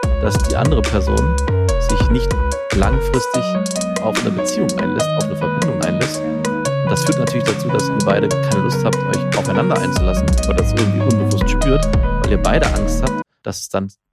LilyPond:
<<
  \new Staff \with { instrumentName = "Grand piano" } { \time 4/4 \key gis \minor \tempo 4 = 145 cis''8 b'8 cis''8 cis''4 b'4 ais'8 | cis''8 b'8 ais'8 b'8 cis''8. b'16 ais'8 b'8 | dis''8 cis''8 dis''8 r4 cis''4 b'8 | dis''8 cis''8 b'8 cis''8 dis''8. cis''8. b'8 |
cis''8 b'8 cis''8 cis''4 b'4 ais'8 | cis''8 b'8 ais'8 b'8 cis''8. b'16 ais'8 b'8 | dis''8 cis''8 dis''8 dis''4 cis''4 b'8 | dis''8 cis''8 b'8 cis''8 dis''8. cis''8. b'8 | }
  \new Staff \with { instrumentName = "Tine electric piano" } { \time 4/4 \key gis \minor r1 | r1 | fis8 gis8 b8 dis'8 fis'8 dis'8 b8 gis8 | dis8 gis8 ais8 dis'8 dis''8 dis'8 ais8 gis8 |
cis8 e8 gis8 cis'8 cis''8 cis'8 gis8 e8 | cis8 fis8 b8 cis'8 cis''8 cis'8 b8 fis8 | fis8 gis8 b8 dis'8 fis'8 dis'8 b8 gis8 | dis8 gis8 ais8 dis'8 dis''8 dis'8 ais8 gis8 | }
  \new Staff \with { instrumentName = "808-style bass" } { \clef bass \time 4/4 \key gis \minor cis,8 gis,16 cis,8 cis16 cis,2 fis,8 | e,,8. fis,,8. cis,8 r8 fis,,16 fis,,8. r8 | r1 | r1 |
r1 | r1 | gis,,8 dis,16 b,,8. gis,2 dis,,8~ | dis,,8. dis,,8 e,,16 dis,,8. fis,,16 dis,,4 r8 | }
  \new DrumStaff \with { instrumentName = "Drums" } \drummode { \time 4/4 <hh bd>8. <hh bd>32 hh32 hh32 hh16. <hh bd ss>8 <hc hh sn>8. hh16 r16 hh16 ss8 | hh8 hh16 bd16 r8 <hh bd ss>8 hh8 <hc bd sn>16 <hh bd>16 r8 <hho ss>8 | hh8. hh32 hh32 hh32 hh16. <hh ss>8 <hc hh sn>8. hh16 r16 hh16 ss8 | hh8 hh8 r8 <hh ss>8 hh8 <hc sn>16 hh16 r8 <hh ss>8 |
hh8. hh32 hh32 hh32 hh16. <hh ss>8 <hc hh sn>8. hh16 r16 hh16 ss8 | hh8 hh8 r8 <hh ss>8 hh8 <hc sn>16 hh16 r8 <hho ss>8 | <hh bd>8. <hh bd>32 hh32 hh32 hh16. <hh bd ss>8 <hc hh sn>8. hh16 r16 hh16 ss8 | hh8 hh16 bd16 r8 <hh bd ss>8 hh8 <hc bd sn>16 hh16 r8 <hh ss>8 | }
>>